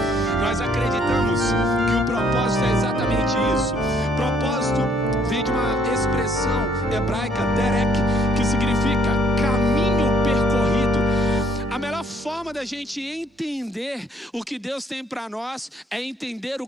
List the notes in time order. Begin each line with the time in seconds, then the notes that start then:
Already playing: D4 G4 E5
0.06 G1 G2
0.25 F1 F2 F5
0.43 E1 E2
0.62 A#1 A#2 A#3 F4 D5
0.80 C4
0.99 G1 G2 D4 A#5
1.20 A#3
1.39 A1 A2 G5
1.77 A#1 A#2 F5
2.15 C2 C3 G3 D#4 D#5
2.55 A#1 A#2 D5
2.94 A1 A2 C4 D#5
3.02 D5
3.09 D#5
3.34 G1 G2 C5
3.75 D2 D3 A3 D4 D5
4.16 C4
4.37 A#3
4.58 C2 C3 C4 A4
5.01 A#1 A#2 A3
5.22 A#3
5.44 A1 A2 C4 F#4
5.88 G1 G2
6.35 F#1 F#2 D4 A#4
6.81 A1 A2 C4 A4
7.06 A#3
7.29 G1 G2 G3 A#3 D4 A#4 D5